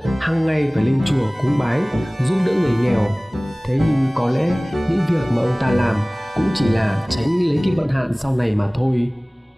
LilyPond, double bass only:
\new Staff \with { instrumentName = "Double bass" } { \clef bass \time 4/4 \key g \major \tempo 4 = 128 c,8 r4 g,,8 a,,8 r8 e,,8 r8 | a,,8 r4 a,,8 g,,8 r8 d,8 r8 | a,,8 r4 e,,8 d,8 r8 a,,8 f,,8 | g,,8 r4 d,8 g,,8 r8 d,8 r8 |
g,,8 r2. r8 | }